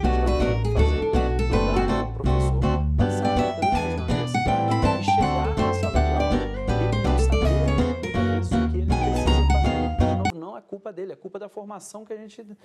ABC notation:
X:1
M:4/4
L:1/16
Q:"Swing" 1/4=163
K:G
V:1 name="Steel-string acoustic guitar"
F2 B2 _B2 _A2 =A2 D2 F2 A2 | B2 F2 z12 | z2 d2 e2 g2 ^g2 B2 d2 f2 | g2 b2 a2 g2 f2 A2 c2 e2 |
f2 d2 _B2 c2 =B2 c2 (3B2 A2 d2 | _e2 ^c2 =c2 _B4 z6 | (3^g2 f2 g2 _b2 f2 =f6 ^f2 |]
V:2 name="Steel-string acoustic guitar"
[B,,F,A,DF]2 [A,DF]2 [B,,F,A,DF] z3 [B,,F,A,DF]2 z2 [B,,F,A,DF] z3 | [D,A,CFA]2 [CFA]2 [D,A,CFA] z3 [D,A,CFA]2 z2 [D,A,CFA] z3 | [D,F,B,DG]2 [B,DG]2 [D,F,B,DG] z3 [E,B,D^G]2 z2 [E,B,DG] z3 | [E,G,CEA]2 [CEA]2 [E,G,CEA] z3 [D,A,CFA]2 z2 [D,A,CFA] z3 |
[D,F,B,DG]2 [B,DG]2 [D,F,B,DG] z3 [D,F,B,DG]2 z2 [D,F,B,DG] z3 | [^C,E,B,^C^G]2 [B,CG]2 [C,E,B,CG] z3 [C,E,^A,CF]2 z2 [C,E,A,CF] z3 | [B,,^D,F,B,^D^G]2 [F,B,DG]2 [B,,D,F,B,DG] z3 [B,,D,F,B,DG]2 z2 [B,,D,F,B,DG] z3 |]
V:3 name="Upright bass" clef=bass
B,,,4 A,,,4 D,,2 z2 B,,,4 | F,,,4 A,,,4 C,,4 D,,4 | G,,4 F,,4 E,,4 B,,4 | A,,4 G,,4 D,,4 F,,4 |
D,,4 G,,,4 A,,,4 C,,4 | ^C,,4 E,,4 F,,4 ^D,,4 | B,,,4 ^C,,4 ^D,,4 F,,4 |]